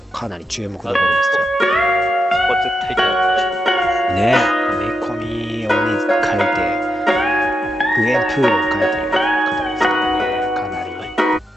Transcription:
0.95 pedal steel guitar C#5
1.60 ukulele F#4 A#4 C#5, pedal steel guitar F5
2.31 pedal steel guitar F#5
2.97 ukulele F#4 A#4 C#5, pedal steel guitar F#5
3.36 ukulele F#4 C#5
3.66 ukulele F4 F#4 A#4 C#5, pedal steel guitar F#5
3.79 pedal steel guitar F5
4.33 ukulele D#4 F4 B4 C#5, pedal steel guitar D#5
5.69 ukulele D#4 F4 B4 C#5
6.09 ukulele D#4 F4 C#5
6.39 ukulele D#4 F4 B4 C#5, pedal steel guitar F5
7.07 ukulele D#4 F#4 A#4 C#5, pedal steel guitar G#5
7.80 pedal steel guitar A#5
8.14 ukulele D#4 F#4 C#5
8.31 pedal steel guitar G#5
8.43 ukulele D#4 F#4 A#4 C#5
8.48 pedal steel guitar A#5
8.81 ukulele D#4 F#4 C#5
9.12 ukulele D#4 F#4 A#4 C#5, pedal steel guitar G#5
9.67 pedal steel guitar F#5
9.80 ukulele D#4 F#4 A#4 B4
9.85 pedal steel guitar F#5
10.20 ukulele D#4 F#4 B4
11.18 ukulele D#4 F#4 A#4 B4

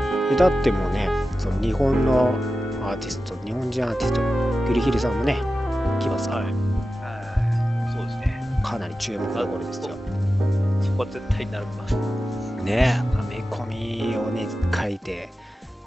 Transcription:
Already playing: saxophone section F3 G#3 D#4 G5, grand piano G#3 C4 D#4 G5, flugelhorn G#4
0.10 grand piano G#3 C4 D#4 G#4, muted upright bass stroke
0.38 upright bass F1
1.06 flugelhorn G#4
1.31 upright bass F#1, saxophone section D3 A3 C4 F#4
1.92 grand piano A3 C4 E4 G#4
2.21 upright bass G#1
3.11 upright bass G1, saxophone section F3 A#3 C#4 G4
3.90 flugelhorn C5
4.00 upright bass A#1, grand piano A#3 C#4 F4 G4
4.09 flugelhorn C#5
4.33 flugelhorn C5
4.52 flugelhorn A#4
4.78 flugelhorn G#4
4.94 upright bass C2, saxophone section E3 C4
5.00 flugelhorn A#4
5.23 flugelhorn G#4
5.42 flugelhorn G4
5.67 flugelhorn E4
5.84 upright bass G2, grand piano A#3 C4 E4 G4
6.72 saxophone section F3 C4 D#4 G5
6.77 upright bass G#2
7.36 upright bass A#2
8.26 upright bass C3
8.58 upright bass G#2, saxophone section F4
9.18 grand piano C4 D#4 F4 G4 G#4
10.07 upright bass G2
10.39 saxophone section D#3 G3, grand piano C4 D4 D#4 G4 A#4
11.30 upright bass G#2
11.90 upright bass A2, grand piano B3 C#4 D#4 F#4 A4
12.21 saxophone section D#3 B3 C#4 A4
12.81 upright bass B2
13.12 upright bass G#2
13.99 grand piano A#3 C4 C#4 F4 G#4, saxophone section C5
14.04 saxophone section F3 A#3 G#4
14.62 upright bass F2

